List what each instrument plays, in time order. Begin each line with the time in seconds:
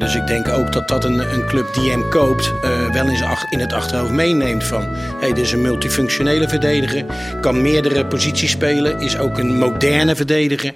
0.01 picked electric bass D2, oboe F#5
0.45 picked electric bass D2, oboe E5
0.89 picked electric bass A1, oboe E5
1.23 oboe D5
1.55 oboe C#5
1.78 picked electric bass A1
2.21 picked electric bass A1
2.66 picked electric bass E2
2.89 oboe G#5
3.11 oboe A5
3.55 picked electric bass E2, steel-string acoustic guitar E2 B3, oboe G#5
3.77 steel-string acoustic guitar G#4, oboe F#5
3.99 steel-string acoustic guitar E3 B3, oboe E5
4.22 steel-string acoustic guitar G#3
4.42 picked electric bass B1, steel-string acoustic guitar B2 B3, oboe E5
4.66 steel-string acoustic guitar G#3
4.87 steel-string acoustic guitar E3
5.09 steel-string acoustic guitar G#4, oboe C#5
5.30 picked electric bass D2, steel-string acoustic guitar D3 F#4, oboe D5
5.53 steel-string acoustic guitar F#4
5.75 steel-string acoustic guitar A3 F#4, oboe D5
5.98 steel-string acoustic guitar D4
6.20 picked electric bass A1, steel-string acoustic guitar A2 F#4, oboe E5
6.42 steel-string acoustic guitar D4, oboe F#5
6.64 steel-string acoustic guitar A3, oboe G#5
6.88 steel-string acoustic guitar F#4
7.08 picked electric bass B1, steel-string acoustic guitar B2 D4, oboe F#5
7.30 steel-string acoustic guitar F#4, oboe E5
7.53 steel-string acoustic guitar D3 D4, oboe D5
7.79 steel-string acoustic guitar B3
7.97 picked electric bass F#2, steel-string acoustic guitar F#2 D4, oboe E5
8.21 steel-string acoustic guitar B3
8.44 steel-string acoustic guitar C#3
8.66 steel-string acoustic guitar B2, oboe F#5
8.86 picked electric bass A1, steel-string acoustic guitar A2 C#4, oboe E5
9.10 steel-string acoustic guitar E4
9.30 steel-string acoustic guitar E3 C#4, oboe E5
9.55 steel-string acoustic guitar A3
9.75 steel-string acoustic guitar E2 C#4, picked electric bass E2
9.99 steel-string acoustic guitar A3, oboe G#5